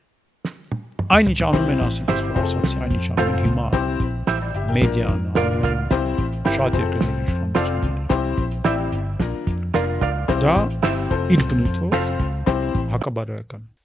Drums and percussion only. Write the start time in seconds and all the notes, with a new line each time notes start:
0.45 snare
0.71 high tom
0.99 mid tom
1.13 mid tom
1.26 floor tom
1.40 floor tom
1.53 kick, snare, crash
1.81 kick, snare, closed hi-hat
1.96 closed hi-hat
2.09 snare, closed hi-hat
2.36 kick, closed hi-hat
2.50 closed hi-hat
2.64 snare, closed hi-hat
2.90 kick, closed hi-hat
3.18 snare, closed hi-hat
3.45 kick, closed hi-hat
3.73 kick, snare, closed hi-hat
4.00 kick, closed hi-hat
4.27 snare, closed hi-hat
4.54 closed hi-hat
4.68 closed hi-hat
4.81 kick, snare, closed hi-hat
5.09 kick, closed hi-hat
5.35 snare, closed hi-hat
5.63 kick, closed hi-hat
5.90 kick, snare, closed hi-hat
6.18 kick, closed hi-hat
6.33 closed hi-hat
6.46 snare, closed hi-hat
6.73 kick, closed hi-hat
7.01 snare, closed hi-hat
7.28 kick, closed hi-hat
7.55 snare, closed hi-hat
7.83 kick, closed hi-hat
8.10 kick, snare, closed hi-hat
8.38 kick, closed hi-hat
8.51 closed hi-hat
8.65 snare, closed hi-hat
8.92 closed hi-hat
9.20 kick, snare, closed hi-hat
9.47 kick, closed hi-hat
9.74 snare, closed hi-hat
10.01 kick, closed hi-hat
10.29 kick, snare, closed hi-hat
10.56 kick, snare, closed hi-hat
10.70 closed hi-hat
10.83 finger snap, snare, closed hi-hat
11.11 kick, closed hi-hat
11.38 snare, closed hi-hat
11.65 kick, closed hi-hat
11.92 finger snap, snare, closed hi-hat
12.20 kick, closed hi-hat
12.47 kick, snare, closed hi-hat
12.75 kick, closed hi-hat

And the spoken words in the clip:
Այնինչ անում են, ասենք, ես որ ասացի, այնինչ անում են հիմա մեդիան անում են շատ երկրների իշխանություններ դա իր բնույթով հակաբարոյական